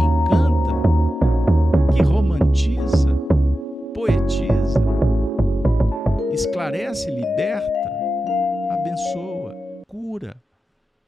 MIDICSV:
0, 0, Header, 1, 4, 480
1, 0, Start_track
1, 0, Key_signature, -5, "minor"
1, 0, Tempo, 521739
1, 1836, Time_signature, 4, 2, 24, 8
1, 9052, End_track
2, 0, Start_track
2, 0, Title_t, "Vibraphone"
2, 0, Program_c, 0, 11
2, 0, Note_on_c, 0, 82, 104
2, 1322, Note_off_c, 0, 82, 0
2, 5692, Note_on_c, 0, 70, 89
2, 5929, Note_on_c, 0, 73, 94
2, 5931, Note_off_c, 0, 70, 0
2, 6649, Note_on_c, 0, 75, 94
2, 6664, Note_off_c, 0, 73, 0
2, 7128, Note_on_c, 0, 77, 104
2, 7137, Note_off_c, 0, 75, 0
2, 7596, Note_off_c, 0, 77, 0
2, 7607, Note_on_c, 0, 77, 99
2, 8329, Note_on_c, 0, 73, 86
2, 8343, Note_off_c, 0, 77, 0
2, 9052, Note_off_c, 0, 73, 0
2, 9052, End_track
3, 0, Start_track
3, 0, Title_t, "Tine electric piano"
3, 0, Program_c, 1, 4
3, 0, Note_on_c, 1, 58, 100
3, 0, Note_on_c, 1, 61, 91
3, 0, Note_on_c, 1, 63, 90
3, 0, Note_on_c, 1, 66, 85
3, 0, Note_on_c, 1, 73, 104
3, 96, Control_c, 1, 64, 127
3, 210, Note_off_c, 1, 58, 0
3, 213, Note_off_c, 1, 61, 0
3, 216, Note_off_c, 1, 63, 0
3, 220, Note_off_c, 1, 66, 0
3, 222, Note_off_c, 1, 73, 0
3, 289, Note_on_c, 1, 58, 72
3, 294, Note_on_c, 1, 61, 65
3, 301, Note_on_c, 1, 63, 65
3, 307, Note_on_c, 1, 66, 62
3, 314, Note_on_c, 1, 72, 81
3, 573, Note_off_c, 1, 58, 0
3, 575, Note_off_c, 1, 61, 0
3, 579, Note_off_c, 1, 63, 0
3, 581, Note_off_c, 1, 66, 0
3, 585, Note_off_c, 1, 72, 0
3, 631, Note_on_c, 1, 58, 92
3, 638, Note_on_c, 1, 61, 80
3, 643, Note_on_c, 1, 63, 83
3, 650, Note_on_c, 1, 66, 83
3, 656, Note_on_c, 1, 73, 96
3, 1033, Note_off_c, 1, 58, 0
3, 1036, Note_off_c, 1, 61, 0
3, 1039, Note_off_c, 1, 63, 0
3, 1042, Note_off_c, 1, 66, 0
3, 1045, Note_off_c, 1, 73, 0
3, 1112, Note_on_c, 1, 58, 93
3, 1117, Note_on_c, 1, 61, 84
3, 1124, Note_on_c, 1, 63, 86
3, 1130, Note_on_c, 1, 66, 86
3, 1136, Note_on_c, 1, 73, 102
3, 1586, Note_off_c, 1, 61, 0
3, 1592, Note_on_c, 1, 59, 93
3, 1594, Note_off_c, 1, 58, 0
3, 1597, Note_on_c, 1, 61, 92
3, 1600, Note_off_c, 1, 63, 0
3, 1603, Note_off_c, 1, 66, 0
3, 1603, Note_on_c, 1, 64, 91
3, 1606, Note_off_c, 1, 73, 0
3, 1609, Control_c, 1, 64, 0
3, 1610, Note_on_c, 1, 68, 85
3, 1616, Note_on_c, 1, 73, 105
3, 1757, Control_c, 1, 64, 127
3, 2370, Note_off_c, 1, 59, 0
3, 2372, Note_off_c, 1, 61, 0
3, 2375, Note_off_c, 1, 64, 0
3, 2379, Note_off_c, 1, 68, 0
3, 2382, Note_off_c, 1, 73, 0
3, 2551, Note_on_c, 1, 59, 93
3, 2557, Note_on_c, 1, 61, 87
3, 2564, Note_on_c, 1, 64, 86
3, 2570, Note_on_c, 1, 68, 84
3, 2577, Note_on_c, 1, 73, 103
3, 3329, Note_off_c, 1, 59, 0
3, 3332, Note_off_c, 1, 61, 0
3, 3336, Note_off_c, 1, 64, 0
3, 3339, Note_off_c, 1, 68, 0
3, 3342, Note_off_c, 1, 73, 0
3, 3752, Note_on_c, 1, 57, 118
3, 3757, Note_on_c, 1, 61, 107
3, 3764, Note_on_c, 1, 64, 107
3, 3770, Control_c, 1, 64, 0
3, 3770, Note_on_c, 1, 66, 105
3, 3777, Note_on_c, 1, 73, 127
3, 3948, Control_c, 1, 64, 127
3, 4050, Note_off_c, 1, 57, 0
3, 4052, Note_off_c, 1, 61, 0
3, 4056, Note_off_c, 1, 64, 0
3, 4059, Note_off_c, 1, 66, 0
3, 4062, Note_off_c, 1, 73, 0
3, 4131, Note_on_c, 1, 57, 85
3, 4137, Note_on_c, 1, 61, 74
3, 4143, Note_on_c, 1, 64, 73
3, 4149, Note_on_c, 1, 66, 76
3, 4155, Note_on_c, 1, 73, 93
3, 4414, Note_off_c, 1, 57, 0
3, 4416, Note_off_c, 1, 61, 0
3, 4419, Note_off_c, 1, 64, 0
3, 4423, Note_off_c, 1, 66, 0
3, 4425, Note_off_c, 1, 73, 0
3, 4471, Note_on_c, 1, 57, 93
3, 4477, Note_on_c, 1, 61, 82
3, 4482, Note_on_c, 1, 64, 87
3, 4490, Note_on_c, 1, 66, 84
3, 4495, Note_on_c, 1, 68, 100
3, 4873, Note_off_c, 1, 57, 0
3, 4876, Note_off_c, 1, 61, 0
3, 4879, Note_off_c, 1, 64, 0
3, 4882, Note_off_c, 1, 66, 0
3, 4885, Note_off_c, 1, 68, 0
3, 5204, Note_on_c, 1, 83, 68
3, 5210, Note_on_c, 1, 75, 60
3, 5428, Note_off_c, 1, 83, 0
3, 5431, Note_off_c, 1, 75, 0
3, 5443, Note_on_c, 1, 81, 74
3, 5450, Note_on_c, 1, 73, 59
3, 5572, Note_off_c, 1, 81, 0
3, 5576, Note_off_c, 1, 73, 0
3, 5585, Note_on_c, 1, 76, 71
3, 5590, Note_on_c, 1, 68, 59
3, 5660, Note_on_c, 1, 56, 62
3, 5677, Note_on_c, 1, 61, 54
3, 5686, Control_c, 1, 64, 0
3, 5695, Note_on_c, 1, 65, 56
3, 5711, Note_on_c, 1, 70, 68
3, 5808, Note_off_c, 1, 76, 0
3, 5811, Note_off_c, 1, 68, 0
3, 5860, Control_c, 1, 64, 127
3, 7314, Note_off_c, 1, 56, 0
3, 7323, Note_off_c, 1, 61, 0
3, 7332, Note_off_c, 1, 65, 0
3, 7340, Note_off_c, 1, 70, 0
3, 7352, Note_on_c, 1, 56, 48
3, 7360, Note_on_c, 1, 61, 41
3, 7369, Note_on_c, 1, 65, 42
3, 7376, Note_on_c, 1, 72, 51
3, 7581, Note_on_c, 1, 54, 59
3, 7585, Note_off_c, 1, 61, 0
3, 7594, Note_off_c, 1, 56, 0
3, 7597, Note_on_c, 1, 61, 54
3, 7603, Note_off_c, 1, 65, 0
3, 7606, Note_off_c, 1, 72, 0
3, 7609, Control_c, 1, 64, 0
3, 7614, Note_on_c, 1, 63, 56
3, 7630, Note_on_c, 1, 70, 67
3, 7773, Control_c, 1, 64, 127
3, 9052, Note_off_c, 1, 54, 0
3, 9052, Note_off_c, 1, 61, 0
3, 9052, Note_off_c, 1, 63, 0
3, 9052, Note_off_c, 1, 70, 0
3, 9052, End_track
4, 0, Start_track
4, 0, Title_t, "Log drum bass"
4, 0, Program_c, 2, 39
4, 0, Note_on_c, 2, 39, 110
4, 250, Note_off_c, 2, 39, 0
4, 296, Note_on_c, 2, 39, 107
4, 536, Note_on_c, 2, 37, 96
4, 550, Note_off_c, 2, 39, 0
4, 748, Note_off_c, 2, 37, 0
4, 775, Note_on_c, 2, 39, 90
4, 987, Note_off_c, 2, 39, 0
4, 1119, Note_on_c, 2, 34, 91
4, 1329, Note_off_c, 2, 34, 0
4, 1358, Note_on_c, 2, 39, 94
4, 1569, Note_off_c, 2, 39, 0
4, 1597, Note_on_c, 2, 37, 108
4, 1719, Note_off_c, 2, 37, 0
4, 1736, Note_on_c, 2, 35, 88
4, 1825, Note_off_c, 2, 35, 0
4, 1837, Note_on_c, 2, 37, 114
4, 2171, Note_off_c, 2, 37, 0
4, 2216, Note_on_c, 2, 37, 98
4, 2457, Note_on_c, 2, 35, 97
4, 2471, Note_off_c, 2, 37, 0
4, 2668, Note_off_c, 2, 35, 0
4, 2698, Note_on_c, 2, 37, 94
4, 2908, Note_off_c, 2, 37, 0
4, 3038, Note_on_c, 2, 37, 107
4, 3249, Note_off_c, 2, 37, 0
4, 3757, Note_on_c, 2, 30, 100
4, 4091, Note_off_c, 2, 30, 0
4, 4136, Note_on_c, 2, 30, 100
4, 4348, Note_off_c, 2, 30, 0
4, 4376, Note_on_c, 2, 32, 105
4, 4587, Note_off_c, 2, 32, 0
4, 4616, Note_on_c, 2, 33, 92
4, 4827, Note_off_c, 2, 33, 0
4, 4956, Note_on_c, 2, 30, 89
4, 5168, Note_off_c, 2, 30, 0
4, 5197, Note_on_c, 2, 33, 91
4, 5319, Note_off_c, 2, 33, 0
4, 5337, Note_on_c, 2, 32, 90
4, 5425, Note_off_c, 2, 32, 0
4, 5576, Note_on_c, 2, 30, 94
4, 5665, Note_off_c, 2, 30, 0
4, 9052, End_track
0, 0, End_of_file